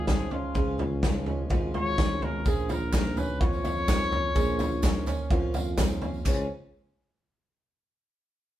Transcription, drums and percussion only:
0.07 kick loud
0.07 snare loud
0.07 floor tom medium
0.31 floor tom medium
0.55 kick loud
0.55 floor tom medium
0.79 floor tom medium
1.03 kick loud
1.03 snare loud
1.03 floor tom medium
1.26 floor tom medium
1.50 kick loud
1.50 floor tom medium
1.74 floor tom medium
1.98 kick loud
1.98 snare loud
1.98 floor tom medium
2.22 floor tom medium
2.45 kick loud
2.45 floor tom medium
2.45 tambourine medium
2.69 floor tom medium
2.69 tambourine medium
2.93 kick loud
2.93 snare loud
2.93 clap medium
2.93 floor tom medium
2.93 tambourine medium
3.05 tambourine soft
3.17 floor tom medium
3.17 tambourine medium
3.41 kick loud
3.41 floor tom medium
3.53 tambourine soft
3.65 floor tom medium
3.65 tambourine medium
3.77 tambourine soft
3.88 kick loud
3.88 snare loud
3.88 clap medium
3.88 floor tom medium
3.88 tambourine loud
4.12 floor tom medium
4.12 tambourine soft
4.35 kick loud
4.35 floor tom medium
4.35 tambourine medium
4.59 floor tom medium
4.59 tambourine medium
4.71 tambourine soft
4.82 kick loud
4.82 snare loud
4.82 clap medium
4.82 floor tom medium
4.82 tambourine medium
5.06 clap medium
5.06 floor tom medium
5.06 tambourine medium
5.30 kick loud
5.30 floor tom loud
5.54 floor tom medium
5.54 tambourine medium
5.66 tambourine soft
5.78 kick loud
5.78 snare loud
5.78 clap medium
5.78 floor tom medium
5.78 tambourine loud
6.02 floor tom medium
6.02 tambourine soft
6.14 tambourine soft
6.25 kick loud
6.25 clap medium
6.25 crash medium
6.25 tambourine medium

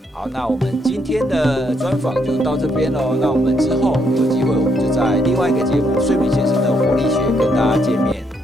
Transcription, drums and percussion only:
0.61 mid tom medium
1.44 mid tom medium
1.92 mid tom medium
3.94 mid tom medium
4.42 mid tom medium
5.25 mid tom medium
5.73 mid tom medium
6.33 mid tom medium
7.75 mid tom medium

